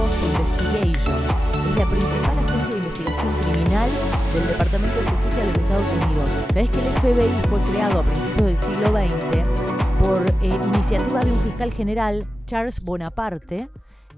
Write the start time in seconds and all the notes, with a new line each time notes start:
Already playing: D2 D3 F#3 A3 D4 F#4 A4 D5 D6
0.12 open hi-hat, ride, shaker
0.22 F#3 A3 D4 D5, closed hi-hat, shaker
0.35 kick, clap, closed hi-hat, shaker
0.59 D2 A3 D4 F#4 A4 F#5 F#6, open hi-hat, ride, shaker
0.71 closed hi-hat, shaker
0.83 kick, closed hi-hat, shaker
0.94 finger snap
1.06 D2 A3 D4 F#4 A4 E5 E6, open hi-hat, ride, shaker
1.18 closed hi-hat, shaker
1.30 kick, clap, closed hi-hat, shaker
1.53 D2 A3 D4 F#4 A4 E5 E6, open hi-hat, ride, shaker
1.65 closed hi-hat, shaker
1.76 F#3 A3 D4 A4 D6, kick, closed hi-hat, shaker
1.89 closed hi-hat
2.01 open hi-hat, ride, shaker
2.11 F#3 A3 D4 B4, closed hi-hat, shaker
2.24 kick, clap, closed hi-hat, shaker
2.48 D2 A3 D4 F#4 A4 F#5 F#6, open hi-hat, ride, shaker
2.60 closed hi-hat, shaker
2.72 closed hi-hat, shaker
2.83 closed hi-hat
2.95 open hi-hat, ride, shaker
3.07 D2 A3 D4 F#4 A4 B4 B5, closed hi-hat, shaker
3.19 clap, closed hi-hat, shaker
3.31 closed hi-hat
3.42 open hi-hat, ride, shaker
3.54 finger snap, closed hi-hat, shaker
3.65 F#1 C#3 F#3 A3 C#4 E4 F#4 A4 C#5, kick, closed hi-hat, downlifter, shaker
3.78 closed hi-hat, shaker
3.90 open hi-hat, shaker
4.00 F#3 C#4 E4 C#5, closed hi-hat, shaker
4.13 kick, clap, closed hi-hat, shaker
4.25 shaker
4.37 F#1 C#4 E4 F#4 A4 F#5, open hi-hat, shaker
4.49 closed hi-hat, shaker
4.61 kick, closed hi-hat, shaker
4.72 shaker
4.84 F#1 C#4 E4 F#4 A4 E5, open hi-hat, shaker
4.96 closed hi-hat, shaker
5.07 kick, clap, closed hi-hat, shaker
5.20 shaker
5.31 F#1 C#4 E4 F#4 A4 E5, open hi-hat, shaker
5.43 closed hi-hat, shaker
5.54 F#1 F#3 C#4 E4 F#4 A4 C#5, kick, closed hi-hat, shaker
5.67 closed hi-hat, shaker
5.79 open hi-hat, shaker
5.89 F#3 C#4 E4 B4, closed hi-hat, shaker
6.02 kick, clap, closed hi-hat, shaker
6.14 shaker
6.26 F#1 C#4 E4 F#4 A4 F#5, open hi-hat, shaker
6.38 closed hi-hat, shaker
6.49 kick, closed hi-hat, shaker
6.61 shaker
6.73 F#1 C#4 E4 F#4 A4 E5, open hi-hat, shaker
6.85 closed hi-hat, shaker
6.96 kick, clap, closed hi-hat, shaker
7.09 shaker
7.20 F#2 C#4 E4 F#4 A4 E5, open hi-hat, shaker
7.32 closed hi-hat, shaker
7.43 B2 D3 F#3 B3 D4 F#4 B4 D5, kick, closed hi-hat, shaker
7.56 closed hi-hat, shaker
7.68 open hi-hat, shaker
7.78 B2 F#3 B3 D4 D5, closed hi-hat, shaker
7.91 kick, clap, closed hi-hat, shaker
8.03 shaker
8.15 B3 D4 F#4 B4 F#5, open hi-hat, shaker
8.27 closed hi-hat, shaker
8.38 kick, closed hi-hat, shaker
8.50 shaker
8.62 B3 D4 F#4 B4 E5, open hi-hat, shaker
8.74 closed hi-hat, shaker
8.85 kick, clap, closed hi-hat, shaker
8.98 shaker
9.09 B3 D4 F#4 B4 E5, open hi-hat, shaker
9.21 closed hi-hat, shaker
9.32 B2 F#3 A3 B3 D4 B4 D5, kick, closed hi-hat, shaker
9.45 closed hi-hat, shaker
9.57 open hi-hat, shaker
9.67 B2 F#3 B3 D4 C#6, closed hi-hat, shaker
9.80 kick, clap, closed hi-hat, shaker
9.92 shaker
10.04 B3 D4 F#4 B4 F#5, open hi-hat, shaker
10.16 closed hi-hat, shaker
10.27 kick, closed hi-hat, shaker
10.39 shaker
10.50 B2 F#3 B3 D4 F#4 B4 E5, open hi-hat, shaker
10.63 closed hi-hat, shaker
10.74 kick, clap, closed hi-hat, shaker
10.87 shaker
10.98 F#3 B3 D4 F#4 B4 E5, open hi-hat, shaker
11.10 closed hi-hat, shaker
11.20 F#1 E3 F#3 A3 C#4 E4 F#4 A4 C#5, kick, impact